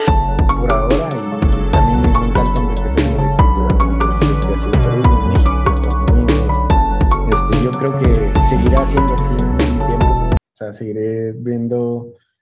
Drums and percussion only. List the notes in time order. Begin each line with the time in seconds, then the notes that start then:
0.08 kick, closed hi-hat
0.39 kick
0.49 closed hi-hat
0.70 cross-stick, closed hi-hat
0.90 snare, closed hi-hat
1.11 closed hi-hat
1.42 kick
1.52 closed hi-hat
1.73 kick, closed hi-hat
2.04 kick
2.15 closed hi-hat
2.35 cross-stick
2.46 closed hi-hat
2.56 closed hi-hat
2.77 closed hi-hat
2.97 snare, closed hi-hat
3.08 closed hi-hat
3.39 kick, closed hi-hat
3.70 kick
3.80 closed hi-hat
4.01 cross-stick, closed hi-hat
4.21 snare, closed hi-hat
4.42 closed hi-hat
4.73 kick
4.83 closed hi-hat
5.04 kick, closed hi-hat
5.35 kick
5.46 closed hi-hat
5.66 cross-stick
5.77 closed hi-hat
5.84 closed hi-hat
5.91 closed hi-hat
6.08 kick, closed hi-hat
6.29 snare, closed hi-hat
6.39 closed hi-hat
6.70 kick, closed hi-hat
7.01 kick
7.11 closed hi-hat
7.32 cross-stick, closed hi-hat
7.52 snare, closed hi-hat
7.73 closed hi-hat
8.04 kick
8.14 closed hi-hat
8.35 kick, closed hi-hat
8.66 kick
8.77 closed hi-hat
8.97 cross-stick
9.08 closed hi-hat
9.18 closed hi-hat
9.39 closed hi-hat
9.60 snare, closed hi-hat
9.70 closed hi-hat
10.01 kick, closed hi-hat
10.32 kick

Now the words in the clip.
por ahora y también me, encanta enriquecerme de culturas, ¿no? Por eso es que ha sido Perú, México, Estados Unidos. Este, yo creo que seguirá siendo así un tiempo, o sea, seguiré viendo